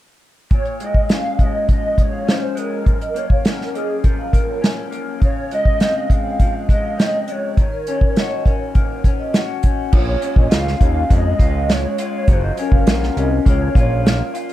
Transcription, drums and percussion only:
0.51 kick loud
0.51 closed hi-hat medium
0.65 closed hi-hat soft
0.80 closed hi-hat medium
0.94 kick medium
1.09 snare medium
1.09 closed hi-hat medium
1.39 kick medium
1.39 closed hi-hat medium
1.69 kick medium
1.69 closed hi-hat medium
1.98 kick medium
1.98 closed hi-hat medium
2.28 snare medium
2.28 closed hi-hat medium
2.57 closed hi-hat medium
2.86 kick medium
2.86 closed hi-hat medium
3.01 closed hi-hat soft
3.16 closed hi-hat medium
3.30 kick medium
3.45 snare medium
3.45 closed hi-hat medium
3.61 snare soft
3.75 closed hi-hat medium
4.04 kick medium
4.04 closed hi-hat medium
4.33 kick medium
4.33 closed hi-hat medium
4.64 snare medium
4.64 closed hi-hat medium
4.92 closed hi-hat medium
5.22 kick medium
5.22 closed hi-hat medium
5.51 closed hi-hat medium
5.65 kick medium
5.80 snare medium
5.80 closed hi-hat medium
6.10 kick medium
6.10 closed hi-hat medium
6.40 kick medium
6.40 closed hi-hat medium
6.69 kick medium
6.69 closed hi-hat medium
6.99 snare medium
6.99 closed hi-hat medium
7.28 closed hi-hat medium
7.57 kick medium
7.57 closed hi-hat medium
7.87 closed hi-hat medium
8.01 kick medium
8.16 snare medium
8.16 closed hi-hat medium
8.46 kick medium
8.46 closed hi-hat medium
8.75 kick medium
8.75 closed hi-hat medium
9.04 kick medium
9.04 closed hi-hat medium
9.34 snare medium
9.34 closed hi-hat medium
9.63 kick medium
9.63 closed hi-hat medium
9.93 kick loud
9.93 crash medium
10.22 closed hi-hat medium
10.36 kick medium
10.51 snare loud
10.51 closed hi-hat loud
10.67 snare soft
10.81 kick medium
10.81 closed hi-hat medium
11.10 kick medium
11.10 closed hi-hat medium
11.39 kick loud
11.39 closed hi-hat medium
11.69 snare loud
11.69 closed hi-hat medium
11.98 closed hi-hat medium
12.28 kick loud
12.28 closed hi-hat medium
12.57 closed hi-hat medium
12.72 kick medium
12.87 snare loud
12.87 closed hi-hat loud
13.03 snare soft
13.17 closed hi-hat medium
13.46 kick medium
13.46 closed hi-hat medium
13.75 kick medium
13.75 closed hi-hat medium
14.06 snare loud
14.06 closed hi-hat medium
14.35 closed hi-hat medium
14.49 closed hi-hat soft

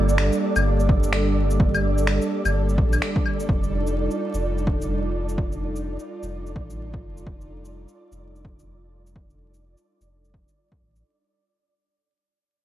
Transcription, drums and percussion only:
0.09 shaker medium
0.18 finger snap loud
0.32 shaker soft
0.56 claves medium
0.56 shaker medium
0.80 shaker soft
0.89 kick loud
1.03 shaker medium
1.13 finger snap loud
1.51 shaker medium
1.60 kick loud
1.74 claves medium
1.74 shaker soft
1.98 shaker medium
2.07 finger snap loud
2.22 shaker soft
2.45 claves medium
2.45 shaker medium
2.69 shaker soft
2.78 kick loud
2.93 claves soft
2.93 shaker medium
3.02 finger snap loud
3.16 kick loud
3.26 claves soft
3.40 shaker medium
3.49 kick loud
3.63 shaker soft
3.87 shaker soft
4.11 shaker soft
4.34 shaker soft
4.58 shaker soft
4.67 kick medium
4.82 shaker soft
5.29 shaker soft
5.38 kick loud
5.52 shaker soft
5.76 shaker soft
5.99 shaker soft
6.23 shaker soft
6.47 shaker soft
6.56 kick medium
6.70 shaker medium
6.94 kick medium
7.18 shaker soft
7.27 kick loud
7.41 shaker soft
7.65 shaker medium
7.88 shaker soft
8.12 shaker soft
8.36 shaker soft
8.45 kick medium
8.59 shaker medium
9.07 shaker soft
9.16 kick loud
9.30 shaker soft
9.54 shaker medium
9.77 shaker soft
10.01 shaker soft
10.25 shaker soft
10.34 kick medium
10.48 shaker medium
10.72 kick medium
10.96 shaker soft

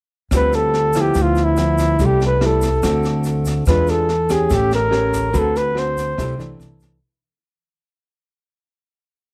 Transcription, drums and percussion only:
0.31 kick medium
0.31 cross-stick medium
0.31 snare soft
0.31 shaker medium
0.52 snare soft
0.52 shaker soft
0.74 snare soft
0.93 kick soft
0.93 cross-stick medium
0.93 snare soft
0.93 shaker medium
1.14 kick medium
1.14 snare soft
1.14 shaker medium
1.35 snare soft
1.35 shaker soft
1.57 cross-stick medium
1.57 snare soft
1.57 shaker medium
1.78 kick soft
1.78 snare soft
1.78 shaker medium
1.99 kick medium
1.99 snare soft
1.99 shaker medium
2.20 snare soft
2.20 shaker soft
2.41 cross-stick medium
2.41 snare soft
2.61 kick soft
2.61 snare soft
2.61 shaker medium
2.83 kick medium
2.83 cross-stick medium
2.83 snare soft
2.83 shaker medium
3.03 snare soft
3.03 shaker soft
3.24 snare soft
3.24 shaker medium
3.45 kick soft
3.45 snare soft
3.45 shaker medium
3.66 kick medium
3.66 cross-stick medium
3.66 snare soft
3.66 shaker medium
3.87 snare soft
3.87 shaker soft
4.09 snare soft
4.29 kick soft
4.29 cross-stick medium
4.29 snare soft
4.29 shaker medium
4.50 kick medium
4.50 snare soft
4.50 shaker medium
4.71 snare soft
4.71 shaker soft
4.92 cross-stick medium
4.92 snare soft
5.13 kick soft
5.13 snare soft
5.13 shaker medium
5.34 kick medium
5.34 snare soft
5.34 shaker medium
5.56 snare soft
5.56 shaker soft
5.77 cross-stick medium
5.77 snare soft
5.97 kick soft
5.97 snare soft
5.97 shaker medium
6.18 kick medium
6.18 cross-stick medium
6.18 snare soft
6.18 shaker medium
6.40 snare soft
6.40 shaker soft
6.60 snare soft
6.60 shaker medium
6.80 kick soft
6.80 snare soft
6.80 shaker medium

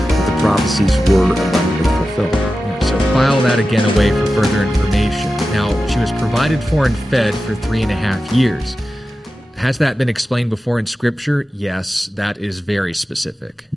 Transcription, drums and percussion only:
0.09 kick loud
0.09 ride medium
0.09 tambourine medium
0.39 ride medium
0.39 tambourine medium
0.58 snare loud
0.58 clap loud
0.58 ride medium
0.58 tambourine loud
0.88 kick loud
0.88 ride medium
0.88 tambourine medium
1.06 kick loud
1.06 ride medium
1.06 tambourine medium
1.36 ride medium
1.36 tambourine medium
1.54 snare loud
1.54 clap loud
1.54 ride medium
1.54 tambourine loud
1.84 kick loud
1.84 ride medium
1.84 tambourine medium
2.33 kick loud
2.33 snare loud
2.33 crash medium
2.81 kick loud
2.81 snare loud
3.00 kick loud
3.00 snare loud
3.00 crash medium
3.29 snare medium
3.38 snare medium
3.48 snare medium
3.78 snare loud
3.87 snare loud
3.96 kick loud
3.96 ride medium
3.96 tambourine medium
4.26 ride medium
4.26 tambourine medium
4.44 snare loud
4.44 clap loud
4.44 ride medium
4.44 tambourine loud
4.74 kick loud
4.74 snare soft
4.74 ride medium
4.74 tambourine medium
4.91 kick loud
4.91 ride medium
4.91 tambourine medium
5.21 ride medium
5.21 tambourine medium
5.40 snare loud
5.40 clap loud
5.40 ride medium
5.40 tambourine loud
5.69 kick loud
5.69 ride medium
5.69 tambourine medium
5.89 kick loud
5.89 ride medium
5.89 tambourine medium
6.18 ride medium
6.18 tambourine medium
6.37 snare loud
6.37 clap loud
6.37 ride medium
6.37 tambourine loud
6.67 kick medium
6.67 ride medium
6.67 tambourine medium
6.84 kick loud
6.84 ride medium
6.84 tambourine medium
7.14 ride medium
7.14 tambourine medium
7.25 snare soft
7.33 snare loud
7.33 clap loud
7.33 ride medium
7.33 tambourine loud
7.62 kick loud
7.62 ride medium
7.62 tambourine medium
7.82 kick loud
7.82 ride medium
7.82 tambourine medium
8.11 ride medium
8.11 tambourine medium
8.29 snare loud
8.29 clap loud
8.29 ride medium
8.29 tambourine loud
8.60 kick medium
8.60 snare soft
8.60 ride medium
8.60 tambourine medium
8.77 kick loud
8.77 ride medium
8.77 tambourine medium
9.07 ride medium
9.07 tambourine medium
9.26 snare loud
9.26 clap loud
9.26 ride medium
9.26 tambourine loud
9.55 kick loud
9.55 ride medium
9.55 tambourine medium
9.75 kick loud
9.75 snare medium
9.75 tambourine medium
9.89 snare medium
10.04 tambourine medium
10.14 snare medium
10.23 clap loud
10.23 high tom medium
10.23 tambourine loud
10.53 high tom medium
10.53 tambourine medium
10.62 mid tom medium
10.70 kick loud
10.70 tambourine medium
10.86 mid tom medium
11.00 mid tom medium
11.00 tambourine medium
11.19 kick medium
11.19 clap loud
11.19 mid tom loud
11.19 tambourine loud
11.34 floor tom medium
11.48 floor tom loud
11.48 tambourine medium
11.58 floor tom loud

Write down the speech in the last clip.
that the prophecies were abundantly fulfilled. Yeah, so file that again away for further information. Now, she was provided for and fed for three and a half years. Has that been explained before in Scripture? Yes, that is very specific.